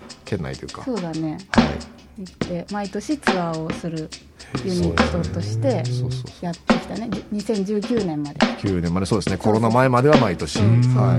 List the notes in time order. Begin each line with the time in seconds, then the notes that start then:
0.10 closed hi-hat, maracas
0.26 closed hi-hat, maracas
0.53 closed hi-hat, maracas
0.68 closed hi-hat, maracas
0.96 snare, closed hi-hat, maracas
1.14 closed hi-hat, maracas
1.39 closed hi-hat, maracas
1.54 finger snap, snare, closed hi-hat, maracas
1.80 closed hi-hat, maracas
1.98 closed hi-hat
2.26 closed hi-hat, maracas
2.41 kick, closed hi-hat, maracas
2.69 closed hi-hat, maracas
2.84 closed hi-hat, maracas
3.11 closed hi-hat, maracas
3.25 finger snap, snare, closed hi-hat, maracas
3.52 closed hi-hat, maracas
3.70 kick, snare, closed hi-hat
3.96 closed hi-hat, maracas
4.12 closed hi-hat, maracas
4.40 closed hi-hat, maracas
4.55 kick, closed hi-hat, maracas
4.82 closed hi-hat, maracas
4.98 finger snap, snare, closed hi-hat, maracas
5.24 closed hi-hat, maracas
5.40 closed hi-hat, maracas
5.70 closed hi-hat, maracas
5.85 closed hi-hat, maracas
6.11 closed hi-hat, maracas
6.26 closed hi-hat, maracas
6.53 closed hi-hat, maracas
6.67 finger snap, snare, closed hi-hat, maracas
6.95 closed hi-hat, maracas
7.12 kick, closed hi-hat
7.38 closed hi-hat, maracas
7.53 closed hi-hat, maracas
7.82 snare, closed hi-hat, maracas
7.97 kick, closed hi-hat, maracas
8.25 closed hi-hat, maracas
8.41 finger snap, snare, closed hi-hat, maracas
8.66 kick, closed hi-hat, maracas
8.83 open hi-hat, maracas
9.12 closed hi-hat, maracas
9.27 kick, closed hi-hat, maracas
9.54 closed hi-hat, maracas
9.70 closed hi-hat, maracas
9.96 closed hi-hat, maracas
10.12 finger snap, snare, closed hi-hat, maracas
10.39 closed hi-hat, maracas
10.55 kick, snare, closed hi-hat
10.82 closed hi-hat, maracas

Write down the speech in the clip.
県内というか。そうだね。はい。行って毎年ツアーをするユニットとしてやってきたね。じ2019年までね。9年まで。そうですね。コロナ前までは毎年。